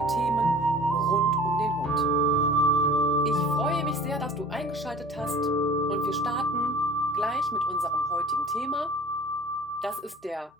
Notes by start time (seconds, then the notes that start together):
Already playing: C2 C3 A3 D4 F4 A#5
0.43 E3
0.90 C6
1.38 A5
1.84 D2 D6
2.33 A2
2.84 D3
3.34 F3 A5
3.63 G5
3.92 F5
4.22 E5
4.53 D5
5.16 D2 A2
5.21 F3 D4 D6
5.26 A4 F5